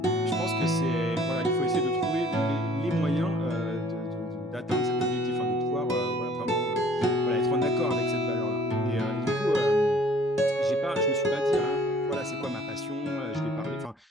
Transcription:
Already playing: E3
0.04 A2 F#4
0.32 E4
0.61 E3
1.17 E4
1.45 F#4
1.74 F#4
2.02 E4
2.33 A2 C#4
2.91 E3
3.50 C#4
4.69 B2 F#4
5.01 F#4
5.90 B4
6.48 A4
6.76 G#4
7.01 B2 F#4
7.62 E4
7.91 E4
8.70 A2
8.99 B2
9.27 C#3 G#4
9.55 G#4
10.38 C#5
10.96 A4
11.25 G#4
11.53 F#4
11.59 C#3
12.12 E4
12.43 E4
13.06 C#4
13.34 D#3
13.64 C#3

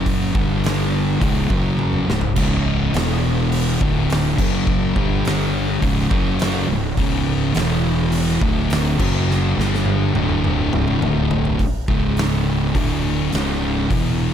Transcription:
Already playing: F#1 F#2 C#3 F#3
0.06 kick, open hi-hat
0.34 G1 G2 D3 G3, kick
0.64 snare, open hi-hat
1.20 C#1 C#2 G#2 C#3, kick, open hi-hat
1.50 F#1 F#2 C#3 F#3, kick
1.79 high tom
1.93 mid tom
2.08 C#1 C#2 G#2, snare
2.21 floor tom
2.36 C#1 C#2 G#2 C#3, kick, crash, splash
2.94 E1 E2 B2 E3, snare, open hi-hat
3.52 open hi-hat
3.81 D1 D2 A2 D3, kick
4.10 snare, open hi-hat
4.38 F#1 F#2 C#3 F#3, kick, crash
4.67 kick
4.96 G1 G2 D3 G3, kick
5.25 snare, open hi-hat
5.82 C#1 C#2 G#2 C#3, kick, open hi-hat
6.00 snare
6.11 F#1 F#2 C#3 F#3, kick
6.39 snare, open hi-hat
6.69 C#1 C#2 G#2
6.97 C#1 C#2 G#2 C#3, kick, open hi-hat
7.55 E1 E2 B2 E3, snare, open hi-hat
8.12 open hi-hat
8.29 snare
8.41 D1 D2 A2 D3, kick
8.70 snare, open hi-hat
8.99 F#1 F#2 C#3 F#3, kick, crash
9.31 snare
9.57 G1 G2 D3 G3, snare
9.74 snare
9.86 high tom
10.15 D1 D2 A2 D3, high tom
10.29 mid tom
10.44 mid tom
10.73 C#1 C#2 G#2 C#3, mid tom
10.88 mid tom
11.01 D1 D2 A2 D3, mid tom
11.31 floor tom
11.45 floor tom
11.59 kick, open hi-hat
11.88 C#1 C#2 G#2 C#3, kick
12.17 snare, open hi-hat
12.74 D1 D2 A2 D3, kick, open hi-hat
13.32 C#1 C#2 G#2 C#3, snare, open hi-hat
13.90 E1 E2 B2 E3, kick, open hi-hat

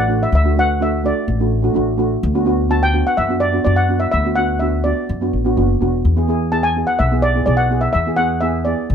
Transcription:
Already playing: A1 F#5
0.08 A3 D4 F#4
0.23 E5
0.32 D2 E5
0.44 A3 D4 F#4
0.56 A3 D4 F#4 F#5
0.80 A3 D4 F#4 E5
1.03 A3 D4 F#4 D5
1.28 A1
1.40 A3 D4 F#4
1.62 A3 D4 F#4
1.73 A1 A3 D4 F#4
1.98 A3 D4 F#4
2.23 D2
2.34 B3 D4 F#4
2.45 B3 D4 F#4
2.69 B3 D4 F#4 A5
2.83 G5
2.93 B3 D4 F#4
3.07 F#5
3.17 F#2 E5
3.29 B3 D4 F#4
3.40 D5
3.52 B3 D4 F#4
3.64 F#2 B3 D4 F#4 D5
3.76 F#5
3.89 B3 D4 F#4
4.00 E5
4.11 D2 E5
4.25 B3 D4 F#4
4.36 B3 D4 F#4 F#5
4.59 B3 D4 F#4 E5
4.84 B3 D4 F#4 D5
5.09 F#2
5.21 B3 D4 F#4
5.33 A1
5.45 B3 D4 F#4
5.56 F#1 B3 D4 F#4
5.81 E1 B3 D4 F#4
6.05 E2
6.16 B3 E4 G#4
6.28 B3 E4 G#4
6.52 B3 E4 G#4 A5
6.63 G#5
6.76 B3 E4 G#4
6.87 F#5
6.99 B1 E5
7.12 B3 E4 G#4
7.22 D5
7.35 B3 E4 G#4
7.46 B1 B3 E4 G#4 D5
7.57 F#5
7.71 B3 E4 G#4
7.81 E5
7.93 E2 E5
8.06 B3 E4 G#4
8.16 B3 E4 G#4 F#5
8.41 B3 E4 G#4 E5
8.65 B3 E4 G#4 D5
8.90 B1

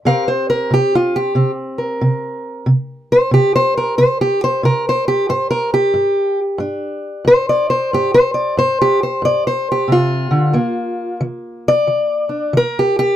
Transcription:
0.05 C3 C4 G4 A#4 F5
0.28 C5
0.50 A#4
0.71 C3 G4
0.95 F4
1.16 G4
1.35 C3 C4
1.78 A#4
2.01 C3
2.66 C3
3.12 C5
3.31 C3 G4
3.56 C5
3.77 A#4
3.98 C3 C5
4.21 G4
4.44 C5
4.63 C3 A#4
4.89 C5
5.08 G4
5.29 G2 C5
5.51 A#4
5.74 G4
5.94 G2
6.58 G2 D4
7.25 G2 C5
7.49 D5
7.70 C5
7.93 G2 G4
8.14 C5
8.34 D5
8.57 G2 C5
8.82 G4
9.03 C5
9.22 G2 D5
9.47 C5
9.72 G4
9.88 C3
9.92 F4
10.31 D3
10.53 D#3 A#3
11.21 D#3
11.68 D5
11.87 D#3
12.29 D4
12.53 D#3 A#4
12.79 G4
12.99 G4

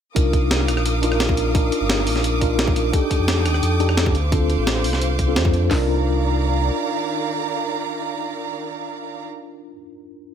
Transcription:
0.15 C2 D4 D#4 F4 A#4 F5 D6 D#6, kick, closed hi-hat
0.33 kick, closed hi-hat
0.51 snare, closed hi-hat
0.68 A#1, cross-stick, closed hi-hat
0.77 cross-stick
0.86 closed hi-hat
1.02 D4 D#4 F4 A#4, closed hi-hat
1.12 cross-stick
1.20 snare, closed hi-hat
1.29 kick
1.37 closed hi-hat
1.54 D4 D#4 F4 A#4, kick, closed hi-hat
1.72 closed hi-hat
1.81 G1
1.90 snare, closed hi-hat
2.07 A#1, open hi-hat
2.16 snare
2.24 closed hi-hat
2.40 D4 D#4 F4 A#4, kick, closed hi-hat
2.59 snare, closed hi-hat
2.68 kick
2.76 closed hi-hat
2.92 D4 D#4 G4 A4 G5 D#6, kick, closed hi-hat
3.11 kick, closed hi-hat
3.19 F2
3.28 snare, closed hi-hat
3.45 D#2, cross-stick, closed hi-hat
3.54 cross-stick
3.63 F2, closed hi-hat
3.80 D4 D#4 G4 A4, closed hi-hat
3.89 cross-stick
3.97 snare, closed hi-hat
4.06 kick
4.15 D2 C5 F5, closed hi-hat
4.31 C4 D4 F4 A4, kick, closed hi-hat
4.50 closed hi-hat
4.58 A1
4.67 snare, closed hi-hat
4.84 C2, open hi-hat
4.93 cross-stick, snare
5.02 closed hi-hat
5.19 kick, closed hi-hat
5.27 C4 D4 F4 A4
5.36 F2 C4 D4 F4 C5, snare, closed hi-hat
5.45 kick
5.54 closed hi-hat
5.69 C2 D#3 D4 D#4 F4 A#4 D5 F5 A#5, kick, snare, open hi-hat

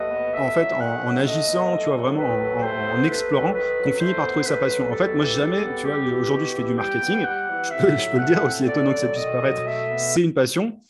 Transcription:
Already playing: D#2 A3 B4 D#5
0.11 B3
0.34 A3 E5
0.57 F#3
0.80 D#3 A4 F#5
1.03 F#3
1.25 A3 D#5
1.49 B3
1.72 A3
1.95 F#3
2.17 D#2 D#3 B4
2.41 F#3
2.63 A3 C5
2.87 B3
3.09 A3 B4
3.33 F#3
3.54 D#3 B4
3.80 F#3
4.00 A3 C5
4.25 B3
4.46 A3 B4
4.70 F#3
4.91 E2 B2 G4 A4
5.17 E3
5.40 G3
5.63 B3
5.85 G3 G4
6.09 E3
6.32 B2
6.56 E3
6.78 G3 G5
7.02 B3
7.24 G3 F#5
7.49 E3
7.70 A2 C3 A4 E5
7.96 F#3
8.18 A3 F#5
8.44 C4
8.67 A3 D5
8.93 F#3
9.16 B2 D#3 D#5
9.42 F#3
9.67 A3 E5
9.92 B3

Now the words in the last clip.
en fait, en, agissant, tu vois, vraiment en, explorant, qu'on finit par trouver sa passion. En fait, moi, jamais, tu vois, aujourd'hui, je fais du marketing. Je peux, je peux le dire, aussi étonnant que ça puisse paraître, c'est une passion.